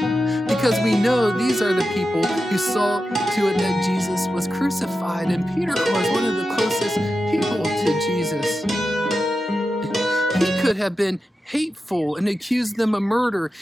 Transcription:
Already playing: D#4
0.01 B1 B3
0.46 B1 B3 C#4
0.71 E4
0.91 B3 F#4
1.35 B3
1.49 F#4
1.78 F#2 B3 G#4
2.23 B3 F#4
2.29 E4
2.37 F#4
2.68 B3
3.11 B3
3.15 G#4
3.20 F#4
3.27 G#4
3.54 F#1 F#3
3.59 A#4
3.97 F#1 E4
4.38 C#4
4.82 E4
5.24 C#2 F#3
5.68 E4
5.76 B4
5.86 A#4
5.95 G#4
6.04 A#4
6.10 C#4
6.14 F#4
6.53 E4
6.58 A#4
6.71 A#4
6.81 G#4
6.96 G#1 G#3
7.38 G#1 D#4
7.42 F#4
7.65 G#4
7.79 G#3
7.87 A#4
8.22 D#4
8.43 A#4
8.63 D#2 G#3
8.69 B4
9.05 D#4
9.11 A#4
9.48 G#3
9.90 D#4
9.95 B4
10.30 F#3 D#5
10.35 F#1
10.41 C#5

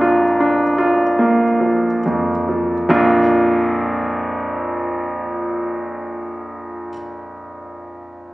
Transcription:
Already playing: A#1 F2 F3 A#3 D4 A#4 A#5
0.01 F4
0.40 D4
0.78 F4
1.19 A#3
1.60 F3
2.06 F2
2.49 F3
2.89 A#1 F2 F3 A#3 D4 F4

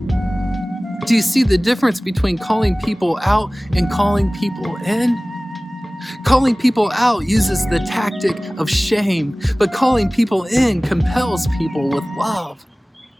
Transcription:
Already playing: D#3 F#3 A#3 C#4 D#4 F4
0.06 F#1 F#3 G#3 A#3, kick, closed hi-hat
0.11 F3 C#4 F#5
0.54 closed hi-hat
0.83 F5
1.01 cross-stick, closed hi-hat
1.44 kick, closed hi-hat
1.91 closed hi-hat
2.17 kick, cross-stick
2.37 F#5, closed hi-hat
2.63 F1, kick
2.83 cross-stick, closed hi-hat
3.26 C#2, kick, closed hi-hat
3.70 D#2 D#3 F#3 A#3, kick, closed hi-hat
3.75 F3 C#4 F#5
4.17 A#5, kick, closed hi-hat
4.64 cross-stick, closed hi-hat
5.08 closed hi-hat
5.55 closed hi-hat
5.84 cross-stick
6.01 closed hi-hat
6.26 C#2, kick
6.47 cross-stick, closed hi-hat
6.92 closed hi-hat
7.18 F1
7.33 F#1 F#3 G#3 A#3, kick, closed hi-hat
7.38 C#4 F#4 F#5
7.81 closed hi-hat
8.11 D#5
8.28 cross-stick, closed hi-hat
8.72 kick, closed hi-hat
9.19 closed hi-hat
9.44 kick
9.65 F5, closed hi-hat
9.91 F1
10.11 closed hi-hat
10.56 C#2, snare, closed hi-hat
10.83 snare
10.97 D#2 D#3 F#3 A#3, kick, closed hi-hat
11.02 F3 C#4 F#5
11.44 A#5, kick, closed hi-hat
11.91 cross-stick, closed hi-hat

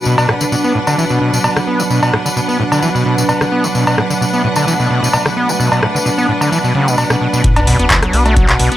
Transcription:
Already playing: B2 F#3 D4 B4 F#5
0.05 B2 D4, tambourine
0.18 B2, tambourine, cowbell
0.29 A2, cross-stick
0.41 D3, tambourine
0.52 B2, tambourine
0.64 B3, tambourine
0.75 A2
0.87 D3, tambourine, cowbell
0.98 E3, tambourine
1.09 B2, tambourine
1.21 B2
1.33 B2, tambourine
1.44 B2, tambourine, cowbell
1.56 D3, cross-stick, tambourine
1.67 B3
1.80 B2, tambourine
1.90 B2, tambourine
2.03 B2, tambourine, cowbell
2.13 A2, cross-stick
2.26 D3, tambourine
2.36 B2, tambourine
2.49 B3, tambourine
2.60 A2
2.72 D3, tambourine, cowbell
2.82 E3, tambourine
2.95 B2, tambourine
3.06 B2
3.18 B2, tambourine
3.29 B2, tambourine, cowbell
3.41 D3, cross-stick, tambourine
3.52 B3
3.64 B2, tambourine
3.75 B2 A3, tambourine
3.87 B2, tambourine, cowbell
3.98 A2, cross-stick
4.10 D3, tambourine
4.21 B2, tambourine
4.33 B3, tambourine
4.44 A2
4.56 D3, tambourine, cowbell
4.67 E3, tambourine
4.79 B2, tambourine
4.91 B2
5.03 B2, tambourine
5.13 B2, tambourine, cowbell
5.26 D3, cross-stick, tambourine
5.37 B3
5.49 B2, tambourine
5.60 B2, tambourine
5.72 B2, tambourine, cowbell
5.83 A2, cross-stick
5.95 D3, tambourine
6.06 B2, tambourine
6.18 B3, tambourine
6.29 A2
6.41 D3, tambourine, cowbell
6.52 E3, tambourine
6.64 B2, tambourine
6.75 C#3
6.87 B2, tambourine
6.98 B2, tambourine, cowbell
7.10 B2, cross-stick, tambourine
7.21 B2
7.33 B2, tambourine
7.44 B3 F#4 D5, kick, closed hi-hat, sub drop
7.56 B1 D4, closed hi-hat, cowbell
7.67 B2, open hi-hat
7.79 F#1 B3, closed hi-hat
7.90 E3, kick, clap, closed hi-hat
8.03 F#3, cross-stick, closed hi-hat
8.13 B1 B3, open hi-hat
8.26 A3, closed hi-hat, cowbell
8.37 F#3, kick, closed hi-hat
8.49 B2, clap, closed hi-hat
8.60 B1 B2, open hi-hat
8.72 B3, closed hi-hat

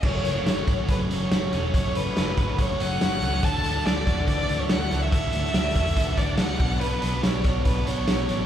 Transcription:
Already playing: C#4
0.02 F#1 F#2 C#3 F#3 A3 A4 C#5 F#5 C#6, kick, crash
0.07 C#4
0.24 F#1 A3, snare, closed hi-hat
0.36 F#3 A3 C#4
0.46 F#1 C#4 C#5, snare, closed hi-hat
0.67 G#1 F#2 C#3 F#3 A3 C#4 F#4, kick, closed hi-hat
0.88 F#1 F#3 B4, kick, closed hi-hat
1.09 F#1 C#3 F#3 A3 C#4 C#5, closed hi-hat
1.31 F#1 F#4, snare, closed hi-hat
1.52 E1 C#3 F#3 A3 C#4, closed hi-hat
1.73 F#1 F#2 C#3 F#3 A3 C#4 C#5, kick, closed hi-hat
1.95 F#1 A3 B4, closed hi-hat
2.05 F#3 A3 C#4
2.17 F#1 C#4, snare, closed hi-hat
2.37 G#1 F#2 C#3 F#3 A3 C#4 F#4, kick, closed hi-hat
2.58 F#1 F#3 C#5, kick, closed hi-hat
2.79 F#1 C#3 F#3 A3 C#4 F#5, closed hi-hat
3.01 F#1 F#4, snare, closed hi-hat
3.22 C#2 C#3 F#3 A3 C#4, closed hi-hat
3.42 D2 D3 E3 A3 D4 F#4 E5 A5, kick, closed hi-hat
3.64 D2 A3, closed hi-hat
3.74 A3 D4 F#4
3.85 D2 D4 D5, snare, closed hi-hat
4.05 E2 D3 E3 A3 D4 F#4, kick, closed hi-hat
4.27 D2 E3 D5, kick, closed hi-hat
4.48 D2 E3 A3 D4 F#4, closed hi-hat
4.60 C#5
4.69 D2 F#4 F#5, snare, closed hi-hat
4.90 C#2 E3 A3 D4 F#4, closed hi-hat
5.02 E5
5.11 D2 D3 E3 A3 D4 F#4 E5, kick, closed hi-hat
5.33 D2 A3, closed hi-hat
5.43 A3 D4 F#4
5.54 D2 D4, snare, closed hi-hat
5.75 E2 D3 E3 A3 D4 F#4, kick, closed hi-hat
5.96 D2 E3, kick, closed hi-hat
6.17 D2 E3 A3 D4 F#4 D5, kick, closed hi-hat
6.38 D2 F#4 F#5, snare, closed hi-hat
6.59 B1 B2 F#3 B3 D4 B4, kick, open hi-hat
6.80 B2 F#3 B3 B4, closed hi-hat
6.84 D4
7.02 B1 B3, closed hi-hat
7.13 F#3 B3 D4
7.23 B1 D4 C#5, snare, closed hi-hat
7.44 B1 B2 F#3 B3 D4 F#4, kick, closed hi-hat
7.65 B1 F#3 B4, kick, closed hi-hat
7.86 B1 B2 F#3 B3 D4 C#5, closed hi-hat
8.08 B1 F#4, snare, closed hi-hat
8.29 A1 B2 F#3 B3 D4 E5, closed hi-hat

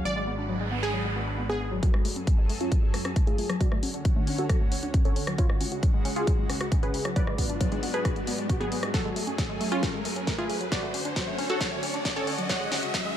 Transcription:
Already playing: F#4
0.05 G#1 F#3 G#3 D4 B4 D5, noise sweep
0.16 G#3
0.27 B3
0.38 D4
0.49 F#3
0.61 G#3
0.72 B3
0.83 D4 G#4
0.94 F#3
1.05 G#3
1.16 B3
1.27 D4
1.38 B3
1.49 B3 G#4
1.60 B3
1.72 F#3
1.83 F#2 F#3 F#4 G#4 A4, kick, closed hi-hat, riser
1.94 G#3, cross-stick
2.05 A3, open hi-hat
2.16 C#4, closed hi-hat
2.27 F#3, kick, closed hi-hat
2.38 G#3
2.49 A3, open hi-hat
2.61 C#4 F4, closed hi-hat
2.72 F#3, kick, closed hi-hat
2.83 G#3
2.94 A3, cross-stick, open hi-hat
3.05 C#4, cross-stick, closed hi-hat
3.16 A3, kick, closed hi-hat
3.27 A3 F4 G#4, closed hi-hat
3.38 A3, open hi-hat
3.50 F#3, cross-stick, closed hi-hat
3.61 D2 D3 F#3 C#4 F#4 D5, kick, closed hi-hat
3.72 A3, cross-stick
3.83 C#4, open hi-hat
3.94 D4, closed hi-hat
4.05 F#3, kick, closed hi-hat
4.16 A3
4.27 C#4, open hi-hat
4.38 D4 F#4 A4, closed hi-hat
4.49 F#3, kick, cross-stick, closed hi-hat
4.61 A3
4.72 C#4, open hi-hat
4.83 D4, closed hi-hat
4.94 C#4, kick, closed hi-hat
5.05 C#4 A4 C#5, closed hi-hat
5.16 C#4, open hi-hat
5.27 F#3, cross-stick, closed hi-hat
5.38 C#2 C#3 F#3 G#3 F4 F#4 C#5, kick, closed hi-hat
5.50 G#3, cross-stick
5.61 C#4, open hi-hat
5.72 F#4, closed hi-hat
5.83 F#3, kick, closed hi-hat
5.94 G#3
6.05 C#4, open hi-hat
6.16 F4 F#4 G#4, closed hi-hat
6.27 F#3, kick, closed hi-hat
6.38 G#3
6.50 C#4, cross-stick, open hi-hat
6.61 F#4, cross-stick, closed hi-hat
6.72 C#4, kick, closed hi-hat
6.83 C#4 G#4 B4, closed hi-hat
6.94 C#4, open hi-hat
7.05 F#3, cross-stick, closed hi-hat
7.16 G#2 F#3 B3 D4 B4 D5, kick, closed hi-hat
7.27 G#3, cross-stick
7.38 B3, kick, open hi-hat
7.50 D4, closed hi-hat
7.61 F#3, kick, closed hi-hat
7.72 G#3, closed hi-hat
7.83 B3, open hi-hat
7.94 D4 G#4 B4, closed hi-hat
8.05 F#3, kick, cross-stick, closed hi-hat
8.16 G#3, closed hi-hat
8.27 B3, open hi-hat
8.38 G#3, closed hi-hat
8.49 F#4, kick, closed hi-hat
8.60 F#3 B3 G#4, closed hi-hat
8.72 B3, open hi-hat
8.83 G#3, cross-stick, closed hi-hat
8.94 F#2 F#3 A3 F#4 G#4 A4, kick, snare, closed hi-hat
9.05 G#3
9.16 A3, open hi-hat
9.27 C#4, closed hi-hat
9.38 F#3, kick, snare, closed hi-hat
9.49 G#3
9.61 A3, open hi-hat
9.72 C#4 F4, closed hi-hat
9.83 F#3, kick, snare, closed hi-hat
9.94 G#3
10.05 A3, open hi-hat
10.16 C#4, closed hi-hat
10.27 A3, kick, snare, closed hi-hat
10.38 A3 F4 G#4, closed hi-hat
10.50 A3, open hi-hat
10.61 F#3, closed hi-hat
10.72 D2 D3 F#3 C#4 F#4 D5, kick, snare, closed hi-hat
10.83 A3
10.94 C#4, open hi-hat
11.05 D4, closed hi-hat
11.16 F#3, kick, snare, closed hi-hat
11.27 A3
11.38 C#4, open hi-hat
11.50 D4 F#4 A4, closed hi-hat
11.61 F#3, kick, snare, closed hi-hat
11.72 A3
11.83 C#4, open hi-hat
11.94 D4, closed hi-hat
12.05 C#4, kick, snare, closed hi-hat
12.16 C#4 A4 C#5, closed hi-hat
12.27 C#4, open hi-hat
12.38 F#3, closed hi-hat
12.49 C#2 C#3 F#3 G#3 C#5 F#5, kick, snare, closed hi-hat
12.61 G#3
12.72 C#4, snare, open hi-hat
12.83 F#4, closed hi-hat
12.94 F#3, kick, snare, closed hi-hat
13.05 G#3

